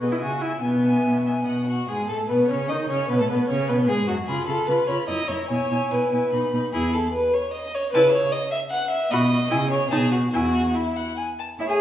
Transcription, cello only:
Already playing: B2
0.22 C#3
0.63 B2
1.06 B2
1.48 B2
1.89 G#2
2.10 A2
2.29 B2
2.50 C#3
2.69 D#3
2.90 C#3
3.10 B2
3.20 A2
3.30 B2
3.50 C#3
3.69 B2
3.89 G#2
4.09 F#2
4.28 C#3
4.48 C#3
4.68 C#3
4.89 C#3
5.09 F#2
5.29 F#2
5.50 B2
5.71 B2
5.92 B2
6.13 B2
6.33 B2
6.53 B2
6.74 E2
7.94 C#3
9.12 B2
9.51 C#3
9.92 B2
10.33 E2
11.59 E4
11.69 G#4

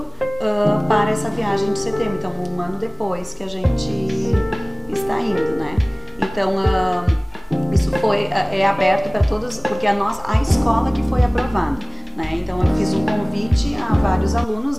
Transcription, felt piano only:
Already playing: G4 A#4
0.21 C5
0.65 D3 F3 C4
0.90 A4
1.50 G4
1.93 A4
3.64 C3 D#3 A#3 C5
4.24 A#4
4.33 A4
4.92 G4
5.30 A4
5.35 A#4
6.64 A4
7.51 D3 F3 C4
7.93 C5
8.78 D5
9.64 C5
10.47 D#3 G3 A#3
10.53 C4 D4
12.61 D#3 G3 A#3
12.67 C4 D#4
13.90 D3 F3 A3
13.96 C4 D4

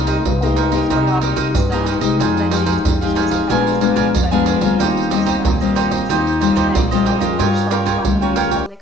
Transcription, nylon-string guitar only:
Already playing: C3 A#3 D#4 G4
0.26 G2
0.42 A#3 D#4 G4
0.72 A#3 D#4 G4
0.91 C3
1.22 A#3 D#4 G4
1.56 G2
1.72 A#3 D#4 G4
2.01 G#3 D#4 G4
2.20 F3
2.52 G#3 D#4 G4
2.85 C3
3.02 G#3 D#4 G4
3.50 A#2 G#3 B3 D4
3.81 G#3 B3 D4
4.15 F3
4.31 G#3 B3 D4
4.61 G3 C4 F4
4.80 D#3
5.11 G3 C4 F4
5.44 A#2
5.61 G3 C4 F4
6.10 D#3
6.41 G3 C4 F4
6.75 A#2
6.92 G3 C4 F4
7.21 C#4 F4 A#4
7.40 G3
7.71 C#4 F4 A#4
8.05 G3
8.22 C#4 F4 A#4

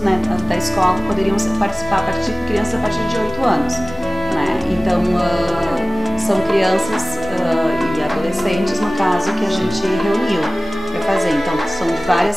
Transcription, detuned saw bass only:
Already playing: E1
1.69 E1
3.58 E1
4.02 F#1
4.61 C#2
5.19 C#2
6.07 E1
6.36 E1
8.25 E1
8.69 A1
9.27 E1
11.02 E1

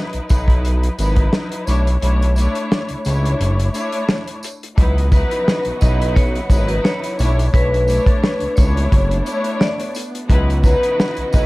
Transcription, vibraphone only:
5.13 B4
5.82 D#5
6.15 C#5
6.68 B4
6.84 C#5
7.54 B4
8.07 A4
8.23 B4
8.56 C#5
9.60 D5
10.63 B4
11.34 D#5

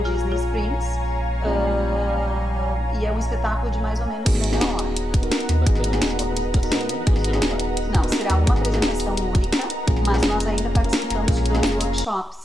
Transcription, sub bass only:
Already playing: A#1
4.26 G#1
4.61 D#1
5.49 D#2
5.67 G#1
6.02 D#1
7.07 G#1
7.42 D#1
8.30 D#2
8.47 G#1
8.82 D#1
9.88 A#1
10.23 F1
11.10 F1
11.28 A#1
11.63 F1

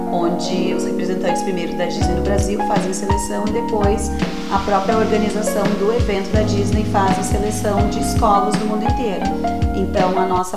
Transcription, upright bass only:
2.02 C#2
3.47 D#2
3.84 C#2
4.55 D#2
4.92 F#1
6.35 G#1
6.73 G#1
7.08 A#1
7.45 G#1
7.80 C#2
9.25 D#2
9.63 D#2
10.34 A#1

